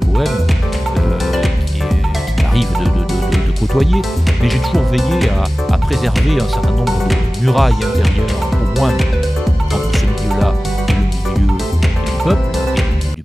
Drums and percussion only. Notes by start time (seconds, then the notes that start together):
0.02 kick, ride, shaker
0.15 high woodblock, shaker
0.26 open hi-hat, ride
0.39 shaker
0.49 kick, clap, ride, shaker
0.62 shaker
0.73 clap, open hi-hat, ride
0.86 high woodblock, shaker
0.96 kick, ride, shaker
1.10 shaker
1.20 open hi-hat, ride
1.33 shaker
1.44 kick, clap, ride, shaker
1.57 shaker
1.67 open hi-hat, ride
1.80 shaker
1.91 kick, ride, shaker
2.04 high woodblock, shaker
2.15 open hi-hat, ride
2.28 shaker
2.38 kick, clap, ride, shaker
2.51 shaker
2.62 open hi-hat, ride
2.75 high woodblock, shaker
2.85 kick, ride, shaker
2.99 shaker
3.09 open hi-hat, ride
3.22 shaker
3.33 kick, clap, ride, shaker
3.46 shaker
3.56 open hi-hat, ride
3.69 shaker
3.80 kick, ride, shaker
3.93 high woodblock, shaker
4.04 open hi-hat, ride
4.17 shaker
4.27 kick, clap, ride, shaker
4.40 shaker
4.51 clap, open hi-hat, ride
4.64 high woodblock, shaker
4.74 kick, ride, shaker
4.88 shaker
4.98 open hi-hat, ride
5.11 shaker
5.22 kick, clap, ride, shaker
5.35 shaker
5.45 open hi-hat, ride
5.58 shaker
5.69 kick, ride, shaker
5.82 high woodblock, shaker
5.93 open hi-hat, ride
6.06 shaker
6.16 kick, clap, ride, shaker
6.29 shaker
6.40 open hi-hat, ride
6.53 high woodblock, shaker
6.63 kick, ride, shaker
6.76 shaker
6.87 open hi-hat, ride, high woodblock
7.00 shaker
7.11 kick, clap, ride, shaker
7.24 shaker
7.34 open hi-hat, ride
7.47 shaker
7.58 kick, crash, ride, shaker
7.71 high woodblock, shaker
7.82 open hi-hat, ride
7.95 shaker
8.05 kick, clap, ride, shaker
8.18 shaker
8.29 clap, open hi-hat, ride
8.42 high woodblock, shaker
8.52 kick, ride, shaker
8.65 shaker
8.76 open hi-hat, ride
8.89 shaker
9.00 kick, clap, ride, shaker
9.13 shaker
9.23 open hi-hat, ride
9.36 shaker
9.47 kick, ride, shaker
9.60 high woodblock, shaker
9.70 open hi-hat, ride
9.83 shaker
9.94 kick, clap, ride, shaker
10.07 shaker
10.18 open hi-hat, ride
10.31 high woodblock, shaker
10.41 kick, ride, shaker
10.54 shaker
10.65 open hi-hat, ride
10.78 shaker
10.89 kick, clap, ride, shaker
11.02 shaker
11.12 open hi-hat, ride
11.25 shaker
11.36 kick, ride, shaker
11.49 high woodblock, shaker
11.59 open hi-hat, ride
11.72 shaker
11.83 kick, clap, ride, shaker
11.96 shaker
12.07 clap, open hi-hat, ride
12.20 high woodblock, shaker
12.30 kick, ride, shaker
12.43 shaker
12.54 open hi-hat, ride
12.67 shaker
12.78 kick, clap, ride, shaker
12.91 shaker
13.01 open hi-hat, ride